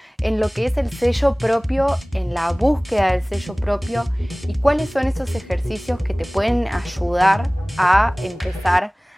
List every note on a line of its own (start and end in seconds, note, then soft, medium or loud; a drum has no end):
0.19 0.30 E2 medium
0.19 kick loud
0.19 closed hi-hat medium
0.43 0.47 E2 medium
0.43 open hi-hat loud
0.56 0.62 B2 medium
0.56 closed hi-hat medium
0.67 kick loud
0.67 closed hi-hat medium
0.80 0.86 E2 medium
0.92 0.96 E3 medium
0.92 open hi-hat loud
1.04 1.14 E2 medium
1.04 closed hi-hat medium
1.16 kick loud
1.16 closed hi-hat medium
1.29 1.32 E2 medium
1.40 1.47 B2 medium
1.40 open hi-hat loud
1.53 closed hi-hat medium
1.64 1.71 E2 medium
1.64 kick loud
1.64 closed hi-hat medium
1.77 1.81 E3 medium
1.88 1.99 E2 medium
1.88 open hi-hat loud
2.01 closed hi-hat medium
2.13 2.17 E2 medium
2.13 kick loud
2.13 closed hi-hat soft
2.25 2.32 B2 medium
2.37 open hi-hat loud
2.50 2.56 E2 medium
2.50 closed hi-hat medium
2.61 2.65 E3 medium
2.61 kick loud
2.61 closed hi-hat soft
2.74 2.83 E2 medium
2.85 open hi-hat loud
2.98 3.02 E2 medium
2.98 closed hi-hat medium
3.09 3.16 B2 medium
3.09 kick loud
3.09 closed hi-hat medium
3.33 3.41 E2 medium
3.33 open hi-hat loud
3.46 3.50 E3 medium
3.46 closed hi-hat medium
3.58 3.68 E2 medium
3.58 kick loud
3.58 closed hi-hat medium
3.82 3.86 E2 medium
3.82 open hi-hat loud
3.95 4.01 B2 medium
3.95 open hi-hat medium
4.06 kick loud
4.06 closed hi-hat soft
4.19 4.25 E2 medium
4.30 4.35 E3 medium
4.30 open hi-hat loud
4.43 4.52 E2 medium
4.43 closed hi-hat medium
4.54 kick loud
4.54 closed hi-hat soft
4.67 4.71 E2 medium
4.79 4.86 B2 medium
4.79 open hi-hat loud
4.92 closed hi-hat medium
5.03 5.10 E2 medium
5.03 kick loud
5.03 closed hi-hat medium
5.16 5.19 E3 medium
5.27 5.38 E2 medium
5.27 open hi-hat loud
5.40 closed hi-hat medium
5.51 5.55 E2 medium
5.51 kick loud
5.51 closed hi-hat soft
5.64 5.70 B2 medium
5.75 open hi-hat loud
5.88 5.95 E2 medium
5.88 closed hi-hat medium
6.00 6.04 E3 medium
6.00 kick loud
6.00 closed hi-hat soft
6.12 6.22 E2 medium
6.24 open hi-hat loud
6.37 6.40 E2 medium
6.37 closed hi-hat medium
6.48 6.55 B2 medium
6.48 kick loud
6.48 closed hi-hat soft
6.72 6.79 E2 medium
6.72 kick medium
6.72 open hi-hat loud
6.85 6.89 E3 medium
6.85 closed hi-hat medium
6.96 7.07 E2 medium
6.96 kick loud
6.96 closed hi-hat soft
7.21 7.35 E3 loud
7.21 open hi-hat loud
7.33 7.59 E2 medium
7.33 closed hi-hat medium
7.45 kick loud
7.45 closed hi-hat soft
7.58 7.71 G2 medium
7.69 7.80 E3 medium
7.69 open hi-hat loud
7.82 7.86 D3 medium
7.82 open hi-hat medium
7.93 kick loud
7.93 closed hi-hat soft
8.06 8.10 E2 medium
8.17 8.24 B2 medium
8.17 open hi-hat loud
8.30 closed hi-hat medium
8.41 8.49 E2 medium
8.41 kick loud
8.41 clap loud
8.41 closed hi-hat soft
8.54 8.58 E3 medium
8.66 8.76 E2 medium
8.66 open hi-hat loud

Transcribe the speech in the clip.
en lo que es el sello propio, en la búsqueda del sello propio y cuáles son esos ejercicios que te pueden ayudar a empezar